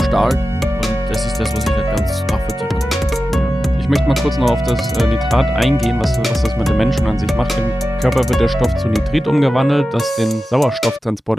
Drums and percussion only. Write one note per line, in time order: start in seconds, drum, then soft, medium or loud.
0.31 kick loud
0.31 closed hi-hat medium
0.62 kick medium
0.62 cross-stick loud
0.62 closed hi-hat medium
0.83 snare loud
0.83 closed hi-hat medium
1.14 closed hi-hat medium
1.35 closed hi-hat medium
1.46 cross-stick loud
1.46 closed hi-hat soft
1.51 closed hi-hat medium
1.56 closed hi-hat medium
1.61 closed hi-hat medium
1.66 kick loud
1.66 closed hi-hat medium
1.98 kick loud
1.98 closed hi-hat medium
2.29 kick loud
2.29 cross-stick loud
2.29 closed hi-hat medium
2.50 closed hi-hat medium
2.71 kick loud
2.81 closed hi-hat medium
2.91 snare loud
3.02 kick loud
3.02 closed hi-hat soft
3.09 cross-stick loud
3.09 closed hi-hat medium
3.09 open hi-hat medium
3.16 closed hi-hat medium
3.33 kick loud
3.33 closed hi-hat medium
3.64 kick loud
3.64 closed hi-hat medium
3.95 kick loud
3.95 cross-stick loud
3.95 closed hi-hat medium
4.16 snare loud
4.16 closed hi-hat medium
4.48 closed hi-hat medium
4.68 closed hi-hat medium
4.79 cross-stick loud
4.79 closed hi-hat soft
4.84 closed hi-hat medium
4.89 closed hi-hat medium
4.95 closed hi-hat medium
5.00 kick loud
5.00 closed hi-hat medium
5.31 kick medium
5.31 closed hi-hat medium
5.62 cross-stick loud
5.62 closed hi-hat medium
5.83 closed hi-hat medium
6.04 kick loud
6.14 closed hi-hat medium
6.25 snare loud
6.35 kick loud
6.35 closed hi-hat medium
6.45 cross-stick loud
6.45 closed hi-hat medium
6.66 kick loud
6.66 closed hi-hat medium
6.97 kick loud
6.97 closed hi-hat medium
7.29 kick loud
7.29 cross-stick medium
7.29 closed hi-hat medium
7.50 snare loud
7.50 closed hi-hat medium
7.81 closed hi-hat medium
8.02 closed hi-hat medium
8.12 cross-stick loud
8.12 closed hi-hat soft
8.17 closed hi-hat medium
8.23 closed hi-hat medium
8.28 closed hi-hat medium
8.33 kick loud
8.33 closed hi-hat medium
8.64 kick loud
8.64 closed hi-hat medium
8.96 kick loud
8.96 cross-stick medium
8.96 closed hi-hat medium
10.00 closed hi-hat medium
10.00 crash loud
10.31 closed hi-hat medium
10.62 closed hi-hat medium
10.83 snare loud
10.83 closed hi-hat medium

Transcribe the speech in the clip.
stark. Und das ist das, was ich nicht ganz nachvollziehen kann oft. Ja. Ich möchte mal kurz noch auf das äh, Nitrat eingehen, was, was das mit dem Menschen an sich macht. Im Körper wird der Stoff zu Nitrit umgewandelt, das den Sauerstofftransport